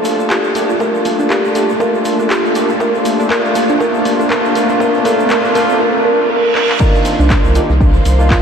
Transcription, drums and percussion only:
0.05 open hi-hat, shaker
0.20 shaker
0.30 kick, clap, shaker
0.44 shaker
0.55 open hi-hat, shaker
0.70 shaker
0.80 kick, shaker
0.95 shaker
1.05 open hi-hat, shaker
1.20 shaker
1.30 kick, clap, shaker
1.45 shaker
1.55 open hi-hat, shaker
1.70 shaker
1.80 kick, shaker
1.95 shaker
2.05 open hi-hat, shaker
2.20 shaker
2.30 kick, clap, shaker
2.45 shaker
2.55 open hi-hat, shaker
2.69 shaker
2.80 kick, shaker
2.95 shaker
3.05 open hi-hat, shaker
3.20 shaker
3.30 kick, clap, shaker
3.45 shaker
3.55 open hi-hat, shaker
3.69 shaker
3.80 kick, shaker
3.94 shaker
4.05 open hi-hat, shaker
4.21 shaker
4.30 kick, clap, shaker
4.45 shaker
4.55 open hi-hat, shaker
4.69 shaker
4.80 kick, shaker
4.94 shaker
5.05 open hi-hat, shaker
5.20 shaker
5.29 kick, clap, shaker
5.44 shaker
5.55 clap, open hi-hat, shaker
5.70 shaker
6.55 clap
6.69 clap
6.80 kick, ride, crash, shaker
6.95 ride, shaker
7.05 open hi-hat, ride, shaker
7.20 shaker
7.30 kick, snare, clap, ride, shaker
7.44 ride, shaker
7.55 open hi-hat, ride, shaker
7.70 snare, shaker
7.80 kick, ride, shaker
7.94 shaker
8.05 open hi-hat, ride, shaker
8.20 shaker
8.30 kick, snare, clap, ride, shaker

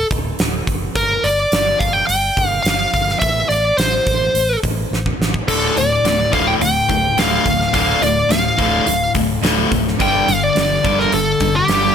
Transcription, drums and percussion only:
0.11 kick, open hi-hat
0.39 snare, open hi-hat
0.67 kick, open hi-hat
0.96 kick, open hi-hat
1.24 open hi-hat
1.52 snare, open hi-hat
1.81 kick, open hi-hat
2.09 open hi-hat
2.37 kick, open hi-hat
2.65 snare, open hi-hat
2.94 kick, open hi-hat
3.09 snare
3.21 kick, open hi-hat
3.50 open hi-hat
3.78 snare, open hi-hat
4.07 kick, open hi-hat
4.35 open hi-hat
4.63 kick, open hi-hat
4.93 snare
5.06 kick
5.22 snare
5.34 kick
5.48 kick, open hi-hat, splash
5.77 open hi-hat
6.05 snare, open hi-hat
6.33 kick, open hi-hat
6.61 open hi-hat
6.89 kick, open hi-hat
7.18 snare, open hi-hat
7.46 kick, open hi-hat
7.61 snare
7.74 kick, open hi-hat
8.02 open hi-hat
8.31 snare, open hi-hat
8.59 kick, open hi-hat
8.87 open hi-hat
9.15 kick, open hi-hat
9.43 snare, open hi-hat
9.72 kick, open hi-hat
9.88 snare
10.00 kick, open hi-hat
10.28 open hi-hat
10.56 snare, open hi-hat
10.85 kick, open hi-hat
11.00 snare
11.12 open hi-hat
11.40 kick, open hi-hat
11.68 snare, open hi-hat

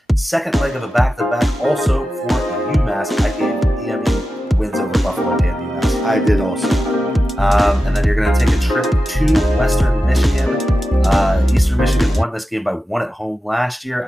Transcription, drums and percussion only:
0.10 kick
0.54 kick, snare
0.98 kick
1.42 kick, snare
1.86 kick
2.30 kick, snare
2.74 kick
3.10 snare
3.18 kick, snare
3.62 kick
4.07 kick, snare
4.51 kick
4.95 kick, snare
5.39 kick
5.83 kick, snare
6.27 kick
6.63 snare
6.71 kick, snare
7.15 kick
7.29 closed hi-hat
7.51 closed hi-hat
7.59 kick, snare
7.96 closed hi-hat
8.04 kick
8.40 closed hi-hat
8.48 kick, snare
8.62 closed hi-hat
8.84 closed hi-hat
8.92 kick
9.06 closed hi-hat
9.28 closed hi-hat
9.36 kick, snare
9.72 closed hi-hat
9.80 kick
10.16 snare, closed hi-hat
10.24 kick, snare
10.38 closed hi-hat
10.60 closed hi-hat
10.68 kick
10.82 closed hi-hat
11.04 closed hi-hat
11.12 kick, snare
11.48 closed hi-hat
11.57 kick
11.93 closed hi-hat
12.01 kick, snare
12.15 closed hi-hat

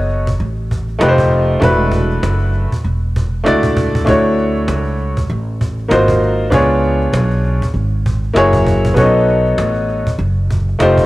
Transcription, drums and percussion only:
0.09 cajon slap
0.27 cajon bass
0.40 cajon slap
0.71 cajon bass
0.87 cajon slap
0.89 cajon slap
1.01 cajon slap
1.18 cajon bass
1.32 cajon slap
1.50 cajon slap
1.62 cajon bass
1.92 cajon bass
2.10 cajon slap
2.23 cajon slap
2.40 cajon slap
2.54 cajon slap
2.72 cajon bass
2.85 cajon slap
3.16 cajon bass
3.32 cajon slap
3.46 cajon slap
3.63 cajon bass
3.77 cajon bass
3.95 cajon bass
4.07 cajon bass
4.38 cajon slap
4.56 cajon slap
4.68 cajon slap
4.85 cajon slap
4.99 cajon slap
5.17 cajon bass
5.29 cajon slap
5.61 cajon bass
5.77 cajon slap
5.79 cajon slap
5.91 cajon slap
6.08 cajon bass
6.23 cajon slap
6.40 cajon slap
6.52 cajon bass
6.84 cajon slap
7.02 cajon slap
7.14 cajon slap
7.31 cajon slap
7.44 cajon slap
7.62 cajon bass
7.75 cajon slap
8.06 cajon bass
8.22 cajon slap
8.24 cajon slap
8.36 cajon slap
8.53 cajon bass
8.67 cajon bass
8.85 cajon bass
8.97 cajon bass
9.28 cajon slap
9.46 cajon slap
9.58 cajon slap
9.75 cajon slap
9.88 cajon slap
10.07 cajon bass
10.20 cajon slap
10.51 cajon bass
10.67 cajon slap
10.69 cajon slap
10.80 cajon slap
10.98 cajon bass

